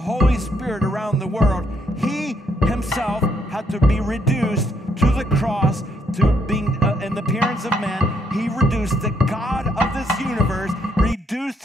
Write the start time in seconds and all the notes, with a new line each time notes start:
0.07 taiko high
0.20 taiko, taiko mid, taiko high, high woodblock
0.52 taiko high
0.66 taiko high
0.81 taiko mid, taiko high, high woodblock
1.13 taiko mid
1.26 taiko high
1.41 taiko, taiko low-mid, taiko high, high woodblock
1.88 taiko high
2.03 taiko high, high woodblock
2.48 taiko high
2.61 taiko, taiko low-mid, taiko high, high woodblock
2.92 taiko rim, high woodblock
3.08 taiko high
3.22 taiko low-mid, taiko high, high woodblock
3.69 taiko high
3.82 taiko, taiko low-mid, taiko mid, taiko high, high woodblock
4.27 taiko low-mid, taiko mid, taiko high
4.43 taiko high, high woodblock
4.57 taiko low-mid, taiko mid
4.88 taiko high
5.01 taiko, taiko low-mid, taiko mid, taiko high, high woodblock
5.32 taiko low-mid, taiko mid, taiko high, high woodblock
5.48 taiko high
5.62 taiko low-mid, taiko mid, taiko high, high woodblock
6.08 taiko high
6.21 taiko, taiko low-mid, taiko mid, taiko high, high woodblock
6.52 taiko low-mid, taiko mid, taiko high, high woodblock
6.67 taiko low-mid, taiko mid, high woodblock
6.82 taiko low-mid, taiko mid, taiko high, high woodblock
7.12 taiko high, high woodblock
7.26 taiko low-mid, taiko mid, taiko high, high woodblock
7.42 taiko rim, taiko high, high woodblock
7.71 taiko rim, taiko high, high woodblock
7.86 taiko high, high woodblock
8.01 taiko low-mid, taiko mid, taiko high, high woodblock
8.31 taiko high, high woodblock
8.47 taiko high
8.61 taiko, taiko low-mid, taiko mid, taiko high, high woodblock
8.91 taiko low-mid, taiko mid, taiko high, high woodblock
9.05 taiko low-mid, taiko mid, high woodblock
9.20 taiko low-mid, taiko mid, taiko high, high woodblock
9.50 taiko, taiko high, high woodblock
9.65 taiko low-mid, taiko mid, taiko high, high woodblock
9.80 taiko rim, taiko, taiko high, high woodblock
10.10 taiko rim, taiko high, high woodblock
10.25 taiko high, high woodblock
10.40 taiko, taiko low-mid, taiko mid, taiko high, high woodblock
10.69 taiko high, high woodblock
10.84 taiko high, high woodblock
10.97 taiko, taiko high, high woodblock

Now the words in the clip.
Holy Spirit around the world. He himself had to be reduced to the cross to being uh, in the appearance of man, he reduced the God of this universe, reduced